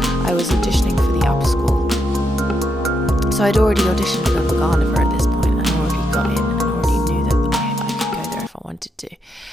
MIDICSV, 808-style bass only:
0, 0, Header, 1, 2, 480
1, 0, Start_track
1, 0, Tempo, 468750
1, 1001, Time_signature, 4, 2, 24, 8
1, 8672, End_track
2, 0, Start_track
2, 0, Title_t, "808-style bass"
2, 0, Program_c, 0, 38
2, 0, Note_on_c, 0, 29, 107
2, 262, Note_off_c, 0, 29, 0
2, 521, Note_on_c, 0, 29, 112
2, 751, Note_off_c, 0, 29, 0
2, 760, Note_on_c, 0, 29, 104
2, 991, Note_off_c, 0, 29, 0
2, 1001, Note_on_c, 0, 37, 115
2, 1231, Note_off_c, 0, 37, 0
2, 1241, Note_on_c, 0, 49, 104
2, 1471, Note_off_c, 0, 49, 0
2, 1480, Note_on_c, 0, 37, 112
2, 1711, Note_off_c, 0, 37, 0
2, 1721, Note_on_c, 0, 37, 106
2, 3120, Note_off_c, 0, 37, 0
2, 3161, Note_on_c, 0, 37, 106
2, 3391, Note_off_c, 0, 37, 0
2, 3641, Note_on_c, 0, 37, 110
2, 4102, Note_off_c, 0, 37, 0
2, 4360, Note_on_c, 0, 37, 116
2, 4591, Note_off_c, 0, 37, 0
2, 4600, Note_on_c, 0, 37, 107
2, 4831, Note_off_c, 0, 37, 0
2, 4840, Note_on_c, 0, 34, 112
2, 5071, Note_off_c, 0, 34, 0
2, 5081, Note_on_c, 0, 34, 104
2, 5311, Note_off_c, 0, 34, 0
2, 5320, Note_on_c, 0, 34, 105
2, 5551, Note_off_c, 0, 34, 0
2, 5561, Note_on_c, 0, 34, 112
2, 6280, Note_on_c, 0, 37, 104
2, 6296, Note_off_c, 0, 34, 0
2, 6641, Note_on_c, 0, 34, 99
2, 6656, Note_off_c, 0, 37, 0
2, 6983, Note_off_c, 0, 34, 0
2, 7001, Note_on_c, 0, 34, 108
2, 7241, Note_on_c, 0, 37, 103
2, 7257, Note_off_c, 0, 34, 0
2, 7469, Note_off_c, 0, 37, 0
2, 7481, Note_on_c, 0, 34, 109
2, 7712, Note_off_c, 0, 34, 0
2, 8672, End_track
0, 0, End_of_file